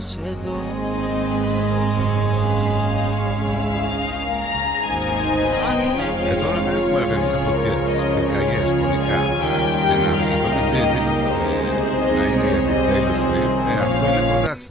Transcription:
0.23 4.59 G#1 soft
0.23 4.59 G#2 soft
0.23 2.42 C4 soft
0.23 4.59 G#4 soft
0.23 2.41 D#5 soft
2.43 4.63 C#4 soft
2.43 3.56 F5 soft
3.59 4.39 F5 medium
4.42 4.84 A#5 medium
4.83 5.94 G#1 soft
4.83 5.95 G#2 soft
4.83 5.95 D#3 soft
4.83 5.95 D#4 soft
4.83 5.94 C5 soft
4.83 5.94 D#5 soft
4.83 5.60 G#5 medium
5.59 5.98 G5 medium
5.98 7.13 F1 soft
5.98 7.14 F2 soft
5.98 7.14 G#3 soft
5.98 8.27 F4 soft
5.98 7.13 C#5 soft
5.98 6.75 F5 medium
6.75 7.90 C#5 medium
7.13 9.38 C#2 soft
7.13 9.38 C#3 soft
7.13 9.39 F3 soft
7.13 7.53 G#4 soft
7.13 8.26 C#5 soft
7.53 7.89 A#4 soft
7.90 8.27 A#4 soft
7.90 8.28 D#5 soft
8.28 10.50 F4 soft
8.28 9.42 G#4 soft
8.28 9.40 C#5 soft
8.28 9.03 C#5 medium
9.04 9.42 G#5 medium
9.42 10.51 D#2 soft
9.42 10.52 D#3 soft
9.42 10.52 G3 soft
9.42 10.51 G4 soft
9.42 11.62 A#4 soft
9.42 10.17 G5 medium
10.18 10.54 F5 medium
10.52 11.61 C#2 soft
10.52 11.60 C#3 soft
10.52 11.64 A#3 soft
10.52 11.61 D#4 soft
10.52 11.60 G4 soft
10.52 11.26 D#5 medium
11.27 12.36 C5 medium
11.62 13.79 C2 soft
11.62 13.79 C3 soft
11.62 12.69 G#3 soft
11.62 12.69 D#4 soft
11.62 12.68 G#4 soft
11.62 11.98 C5 soft
12.00 12.35 D#5 soft
12.35 13.79 C5 soft
12.35 12.71 C#5 medium
12.71 13.07 G3 medium
12.71 13.79 C4 soft
12.71 13.77 G#4 soft
12.71 13.06 D#5 medium
13.07 13.43 F3 medium
13.44 13.79 D#3 medium
13.79 14.47 A#1 medium
13.79 14.47 A#2 medium
13.79 14.47 F3 soft
13.79 14.47 C#4 medium
13.79 14.47 C#5 medium
13.79 14.47 F5 medium

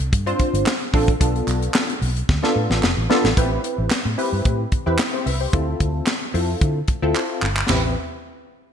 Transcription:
0.00 closed hi-hat soft
0.13 0.32 G2 medium
0.13 kick loud
0.13 closed hi-hat loud
0.26 0.71 C4 loud
0.26 0.71 D4 medium
0.26 0.71 F4 loud
0.26 0.71 C5 loud
0.26 closed hi-hat soft
0.39 kick medium
0.39 closed hi-hat medium
0.54 0.63 G1 loud
0.54 closed hi-hat medium
0.66 snare loud
0.66 clap loud
0.66 clap medium
0.93 1.13 A1 medium
0.93 1.12 C4 loud
0.93 1.12 D4 loud
0.93 1.12 F4 medium
0.93 1.12 A4 loud
0.93 kick loud
0.93 open hi-hat medium
1.08 kick loud
1.08 closed hi-hat medium
1.20 1.40 B1 loud
1.20 1.92 B3 medium
1.20 1.93 D4 medium
1.20 1.93 F4 medium
1.20 1.93 A4 medium
1.20 kick loud
1.20 closed hi-hat loud
1.36 closed hi-hat soft
1.47 1.67 B1 loud
1.47 clap medium
1.47 closed hi-hat medium
1.62 closed hi-hat soft
1.74 snare loud
1.74 clap medium
1.90 closed hi-hat soft
2.02 2.21 B1 loud
2.02 open hi-hat medium
2.17 closed hi-hat medium
2.29 2.39 D2 loud
2.29 kick loud
2.29 snare medium
2.43 2.87 B3 loud
2.43 2.87 D4 medium
2.43 2.87 F4 medium
2.43 2.87 A4 loud
2.43 snare medium
2.56 2.66 A2 medium
2.70 2.79 A1 medium
2.70 snare medium
2.83 2.93 F1 loud
2.83 snare loud
2.83 clap medium
2.97 3.06 A1 medium
3.09 3.28 B3 loud
3.09 3.28 D4 medium
3.09 3.28 F4 loud
3.09 3.29 A4 loud
3.09 snare loud
3.24 3.33 A1 medium
3.24 snare loud
3.37 3.57 A1 loud
3.37 3.91 C4 medium
3.37 3.91 E4 medium
3.37 3.91 G4 medium
3.37 3.91 B4 medium
3.37 kick loud
3.37 closed hi-hat loud
3.64 closed hi-hat medium
3.78 3.87 A1 medium
3.91 snare loud
3.91 clap medium
3.91 closed hi-hat loud
4.05 4.14 A2 medium
4.18 4.63 C4 medium
4.18 4.63 E4 medium
4.18 4.63 G4 medium
4.18 4.63 B4 medium
4.18 open hi-hat medium
4.33 4.42 G2 medium
4.45 4.65 A2 medium
4.45 kick loud
4.45 closed hi-hat loud
4.72 kick medium
4.72 closed hi-hat medium
4.86 4.96 E2 medium
4.86 5.30 C4 medium
4.86 5.31 E4 medium
4.86 4.99 G4 medium
4.86 4.99 B4 loud
4.99 snare loud
4.99 clap loud
4.99 clap medium
4.99 closed hi-hat loud
5.14 5.26 G4 medium
5.14 5.26 C5 medium
5.26 5.46 C2 medium
5.26 5.40 B4 medium
5.26 5.40 E5 medium
5.26 open hi-hat medium
5.41 5.67 G4 medium
5.41 5.66 C5 medium
5.53 5.73 D2 loud
5.53 6.07 C4 medium
5.53 6.07 E4 medium
5.53 6.07 F4 medium
5.53 6.07 A4 medium
5.53 kick loud
5.53 closed hi-hat loud
5.80 6.00 D2 loud
5.80 kick medium
5.80 closed hi-hat medium
6.06 snare loud
6.06 clap medium
6.06 closed hi-hat medium
6.34 6.54 F2 medium
6.34 6.79 C4 medium
6.34 6.79 E4 medium
6.34 6.80 F4 medium
6.34 6.80 A4 medium
6.34 open hi-hat medium
6.61 6.81 D3 loud
6.61 kick loud
6.61 closed hi-hat loud
6.88 kick medium
6.88 closed hi-hat medium
7.02 7.12 D2 medium
7.02 7.47 C4 loud
7.02 7.47 E4 medium
7.02 7.47 F4 medium
7.02 7.47 A4 loud
7.15 clap medium
7.42 7.62 G1 medium
7.42 clap medium
7.57 clap loud
7.69 7.94 A1 medium
7.69 7.95 C4 medium
7.69 7.95 E4 medium
7.69 7.95 G4 medium
7.69 7.95 B4 medium
7.69 snare loud
7.69 clap medium
7.69 floor tom loud
7.69 china medium

